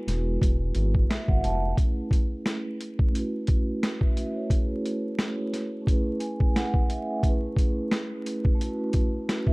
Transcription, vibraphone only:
0, 0, Header, 1, 2, 480
1, 0, Start_track
1, 0, Tempo, 681818
1, 1249, Time_signature, 4, 2, 24, 8
1, 6704, End_track
2, 0, Start_track
2, 0, Title_t, "Vibraphone"
2, 0, Program_c, 0, 11
2, 0, Control_c, 0, 64, 127
2, 0, Note_on_c, 0, 56, 80
2, 0, Note_on_c, 0, 59, 75
2, 0, Note_on_c, 0, 64, 70
2, 0, Note_on_c, 0, 66, 73
2, 0, Note_on_c, 0, 71, 92
2, 770, Note_on_c, 0, 76, 73
2, 894, Note_off_c, 0, 76, 0
2, 903, Note_on_c, 0, 78, 70
2, 1002, Note_off_c, 0, 78, 0
2, 1013, Note_on_c, 0, 81, 75
2, 1203, Note_off_c, 0, 56, 0
2, 1212, Note_off_c, 0, 59, 0
2, 1217, Note_on_c, 0, 57, 66
2, 1220, Note_off_c, 0, 64, 0
2, 1229, Note_off_c, 0, 66, 0
2, 1234, Note_off_c, 0, 81, 0
2, 1235, Note_on_c, 0, 61, 65
2, 1238, Note_off_c, 0, 71, 0
2, 1257, Control_c, 0, 64, 0
2, 1269, Note_on_c, 0, 68, 64
2, 1287, Note_on_c, 0, 71, 83
2, 1387, Control_c, 0, 64, 127
2, 2167, Note_off_c, 0, 57, 0
2, 2176, Note_on_c, 0, 57, 69
2, 2183, Note_off_c, 0, 61, 0
2, 2193, Note_on_c, 0, 61, 71
2, 2200, Note_off_c, 0, 68, 0
2, 2209, Note_off_c, 0, 71, 0
2, 2211, Note_on_c, 0, 64, 62
2, 2218, Control_c, 0, 64, 0
2, 2229, Note_on_c, 0, 66, 65
2, 2246, Note_on_c, 0, 71, 77
2, 2349, Control_c, 0, 64, 127
2, 2684, Note_off_c, 0, 71, 0
2, 2688, Note_off_c, 0, 66, 0
2, 2693, Note_on_c, 0, 71, 59
2, 2696, Note_on_c, 0, 66, 50
2, 2818, Note_off_c, 0, 71, 0
2, 2820, Note_off_c, 0, 66, 0
2, 2827, Note_on_c, 0, 76, 71
2, 2831, Note_on_c, 0, 71, 56
2, 3053, Note_off_c, 0, 76, 0
2, 3055, Note_off_c, 0, 71, 0
2, 3058, Note_on_c, 0, 73, 61
2, 3062, Note_on_c, 0, 66, 54
2, 3130, Note_off_c, 0, 57, 0
2, 3139, Note_on_c, 0, 57, 74
2, 3142, Note_off_c, 0, 61, 0
2, 3151, Note_off_c, 0, 64, 0
2, 3155, Note_on_c, 0, 61, 67
2, 3178, Control_c, 0, 64, 0
2, 3208, Note_on_c, 0, 71, 78
2, 3283, Control_c, 0, 64, 127
2, 3288, Note_off_c, 0, 73, 0
2, 3291, Note_off_c, 0, 66, 0
2, 4083, Note_off_c, 0, 57, 0
2, 4092, Note_on_c, 0, 57, 73
2, 4100, Note_off_c, 0, 61, 0
2, 4108, Note_on_c, 0, 61, 70
2, 4126, Note_on_c, 0, 64, 66
2, 4130, Note_off_c, 0, 71, 0
2, 4138, Control_c, 0, 64, 0
2, 4143, Note_on_c, 0, 68, 64
2, 4161, Note_on_c, 0, 71, 82
2, 4267, Control_c, 0, 64, 127
2, 4361, Note_on_c, 0, 80, 76
2, 4588, Note_off_c, 0, 80, 0
2, 4612, Note_on_c, 0, 78, 74
2, 4834, Note_off_c, 0, 78, 0
2, 4848, Note_on_c, 0, 76, 69
2, 5051, Note_off_c, 0, 57, 0
2, 5059, Note_off_c, 0, 61, 0
2, 5059, Note_on_c, 0, 57, 71
2, 5068, Note_off_c, 0, 64, 0
2, 5071, Note_off_c, 0, 76, 0
2, 5077, Note_off_c, 0, 68, 0
2, 5077, Note_on_c, 0, 61, 67
2, 5086, Note_off_c, 0, 71, 0
2, 5094, Note_on_c, 0, 64, 64
2, 5098, Control_c, 0, 64, 0
2, 5112, Note_on_c, 0, 68, 66
2, 5129, Note_on_c, 0, 71, 80
2, 5212, Control_c, 0, 64, 127
2, 6010, Note_off_c, 0, 57, 0
2, 6018, Note_on_c, 0, 57, 72
2, 6023, Note_off_c, 0, 61, 0
2, 6033, Note_off_c, 0, 64, 0
2, 6036, Note_on_c, 0, 61, 74
2, 6042, Note_off_c, 0, 68, 0
2, 6050, Note_off_c, 0, 71, 0
2, 6053, Note_on_c, 0, 64, 66
2, 6059, Control_c, 0, 64, 0
2, 6071, Note_on_c, 0, 66, 64
2, 6089, Note_on_c, 0, 71, 77
2, 6176, Control_c, 0, 64, 127
2, 6525, Note_off_c, 0, 71, 0
2, 6531, Note_off_c, 0, 66, 0
2, 6533, Note_on_c, 0, 71, 61
2, 6539, Note_on_c, 0, 66, 52
2, 6658, Note_off_c, 0, 71, 0
2, 6661, Note_off_c, 0, 66, 0
2, 6668, Note_on_c, 0, 76, 73
2, 6672, Note_on_c, 0, 71, 57
2, 6704, Note_off_c, 0, 57, 0
2, 6704, Note_off_c, 0, 61, 0
2, 6704, Note_off_c, 0, 64, 0
2, 6704, Note_off_c, 0, 71, 0
2, 6704, Note_off_c, 0, 76, 0
2, 6704, End_track
0, 0, End_of_file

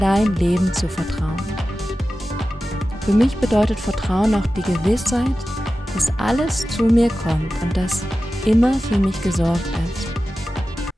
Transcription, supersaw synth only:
0, 0, Header, 1, 2, 480
1, 0, Start_track
1, 0, Tempo, 408163
1, 427, Time_signature, 4, 2, 24, 8
1, 12825, End_track
2, 0, Start_track
2, 0, Title_t, "Supersaw synth"
2, 0, Program_c, 0, 81
2, 0, Note_on_c, 0, 62, 102
2, 331, Note_off_c, 0, 62, 0
2, 427, Note_on_c, 0, 70, 100
2, 663, Note_off_c, 0, 70, 0
2, 787, Note_on_c, 0, 70, 96
2, 1024, Note_off_c, 0, 70, 0
2, 1147, Note_on_c, 0, 67, 100
2, 1384, Note_off_c, 0, 67, 0
2, 1507, Note_on_c, 0, 67, 100
2, 2251, Note_off_c, 0, 67, 0
2, 2347, Note_on_c, 0, 72, 105
2, 2584, Note_off_c, 0, 72, 0
2, 2707, Note_on_c, 0, 72, 95
2, 2944, Note_off_c, 0, 72, 0
2, 3067, Note_on_c, 0, 70, 99
2, 3304, Note_off_c, 0, 70, 0
2, 3427, Note_on_c, 0, 67, 101
2, 4171, Note_off_c, 0, 67, 0
2, 4267, Note_on_c, 0, 74, 103
2, 4504, Note_off_c, 0, 74, 0
2, 4627, Note_on_c, 0, 74, 98
2, 4864, Note_off_c, 0, 74, 0
2, 4987, Note_on_c, 0, 77, 99
2, 5224, Note_off_c, 0, 77, 0
2, 5347, Note_on_c, 0, 79, 99
2, 6091, Note_off_c, 0, 79, 0
2, 6188, Note_on_c, 0, 67, 102
2, 6424, Note_off_c, 0, 67, 0
2, 6547, Note_on_c, 0, 67, 95
2, 6784, Note_off_c, 0, 67, 0
2, 6908, Note_on_c, 0, 65, 98
2, 7144, Note_off_c, 0, 65, 0
2, 7268, Note_on_c, 0, 62, 100
2, 8012, Note_off_c, 0, 62, 0
2, 8107, Note_on_c, 0, 70, 100
2, 8344, Note_off_c, 0, 70, 0
2, 8467, Note_on_c, 0, 70, 94
2, 8704, Note_off_c, 0, 70, 0
2, 8827, Note_on_c, 0, 67, 98
2, 9064, Note_off_c, 0, 67, 0
2, 9187, Note_on_c, 0, 67, 102
2, 9931, Note_off_c, 0, 67, 0
2, 10027, Note_on_c, 0, 74, 102
2, 10264, Note_off_c, 0, 74, 0
2, 10387, Note_on_c, 0, 74, 96
2, 10624, Note_off_c, 0, 74, 0
2, 10747, Note_on_c, 0, 72, 98
2, 10984, Note_off_c, 0, 72, 0
2, 11108, Note_on_c, 0, 70, 104
2, 11852, Note_off_c, 0, 70, 0
2, 11947, Note_on_c, 0, 67, 102
2, 12184, Note_off_c, 0, 67, 0
2, 12307, Note_on_c, 0, 70, 96
2, 12544, Note_off_c, 0, 70, 0
2, 12667, Note_on_c, 0, 72, 101
2, 12825, Note_off_c, 0, 72, 0
2, 12825, End_track
0, 0, End_of_file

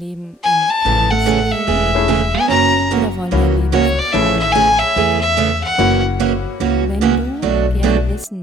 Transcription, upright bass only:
0, 0, Header, 1, 2, 480
1, 0, Start_track
1, 0, Key_signature, 3, "major"
1, 0, Tempo, 410959
1, 999, Time_signature, 4, 2, 24, 8
1, 9625, End_track
2, 0, Start_track
2, 0, Title_t, "Upright bass"
2, 0, Program_c, 0, 32
2, 996, Note_on_c, 0, 33, 80
2, 1766, Note_off_c, 0, 33, 0
2, 1954, Note_on_c, 0, 28, 83
2, 2725, Note_off_c, 0, 28, 0
2, 2912, Note_on_c, 0, 30, 78
2, 3684, Note_off_c, 0, 30, 0
2, 3875, Note_on_c, 0, 37, 82
2, 4645, Note_off_c, 0, 37, 0
2, 4835, Note_on_c, 0, 33, 86
2, 5605, Note_off_c, 0, 33, 0
2, 5796, Note_on_c, 0, 40, 78
2, 6565, Note_off_c, 0, 40, 0
2, 6754, Note_on_c, 0, 30, 83
2, 7523, Note_off_c, 0, 30, 0
2, 7709, Note_on_c, 0, 37, 75
2, 8480, Note_off_c, 0, 37, 0
2, 8675, Note_on_c, 0, 35, 87
2, 9443, Note_off_c, 0, 35, 0
2, 9625, End_track
0, 0, End_of_file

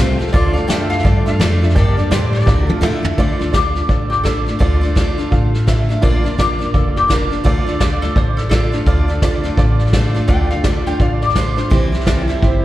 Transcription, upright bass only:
0, 0, Header, 1, 3, 480
1, 0, Start_track
1, 0, Key_signature, -1, "minor"
1, 0, Tempo, 355450
1, 456, Time_signature, 4, 2, 24, 8
1, 17081, End_track
2, 0, Start_track
2, 0, Title_t, "Upright bass"
2, 0, Program_c, 0, 32
2, 0, Note_on_c, 0, 36, 97
2, 445, Note_off_c, 0, 36, 0
2, 455, Note_on_c, 0, 38, 81
2, 917, Note_off_c, 0, 38, 0
2, 926, Note_on_c, 0, 42, 84
2, 1396, Note_off_c, 0, 42, 0
2, 1412, Note_on_c, 0, 43, 88
2, 1879, Note_off_c, 0, 43, 0
2, 1885, Note_on_c, 0, 41, 105
2, 2355, Note_off_c, 0, 41, 0
2, 2378, Note_on_c, 0, 43, 85
2, 2837, Note_off_c, 0, 43, 0
2, 2845, Note_on_c, 0, 45, 86
2, 3315, Note_off_c, 0, 45, 0
2, 3336, Note_on_c, 0, 38, 86
2, 3789, Note_off_c, 0, 38, 0
2, 3797, Note_on_c, 0, 40, 90
2, 4078, Note_off_c, 0, 40, 0
2, 4292, Note_on_c, 0, 38, 78
2, 5124, Note_off_c, 0, 38, 0
2, 5249, Note_on_c, 0, 33, 78
2, 6082, Note_off_c, 0, 33, 0
2, 6217, Note_on_c, 0, 38, 79
2, 7047, Note_off_c, 0, 38, 0
2, 7182, Note_on_c, 0, 33, 83
2, 8011, Note_off_c, 0, 33, 0
2, 8141, Note_on_c, 0, 34, 83
2, 8970, Note_off_c, 0, 34, 0
2, 9101, Note_on_c, 0, 29, 80
2, 9930, Note_off_c, 0, 29, 0
2, 10060, Note_on_c, 0, 38, 82
2, 10890, Note_off_c, 0, 38, 0
2, 11014, Note_on_c, 0, 33, 80
2, 11846, Note_off_c, 0, 33, 0
2, 11969, Note_on_c, 0, 38, 83
2, 12803, Note_off_c, 0, 38, 0
2, 12926, Note_on_c, 0, 33, 79
2, 13761, Note_off_c, 0, 33, 0
2, 13889, Note_on_c, 0, 38, 78
2, 14723, Note_off_c, 0, 38, 0
2, 14848, Note_on_c, 0, 33, 81
2, 15682, Note_off_c, 0, 33, 0
2, 15817, Note_on_c, 0, 36, 86
2, 16646, Note_off_c, 0, 36, 0
2, 16775, Note_on_c, 0, 31, 78
2, 17081, Note_off_c, 0, 31, 0
2, 17081, End_track
3, 0, Start_track
3, 0, Title_t, "Muted upright bass strokes"
3, 4100, Note_on_c, 9, 29, 44
3, 4235, Note_off_c, 9, 29, 0
3, 17081, End_track
0, 0, End_of_file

